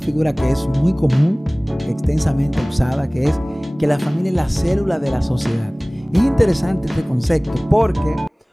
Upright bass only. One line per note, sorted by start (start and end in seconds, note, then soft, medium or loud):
0.02 0.36 A#1 medium
0.38 1.06 B1 medium
1.47 1.80 A1 medium
2.19 2.53 B1 medium
2.55 3.23 D#2 loud
3.27 3.61 D2 medium
4.57 4.71 D2 medium
5.08 5.42 C#2 medium
5.80 6.14 A#1 medium
6.16 6.84 B1 loud
7.24 7.58 A1 medium
7.97 8.28 B1 medium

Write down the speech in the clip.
figura que es muy común, extensamente usada, que es que la familia es la célula de la sociedad. Es interesante este concepto porque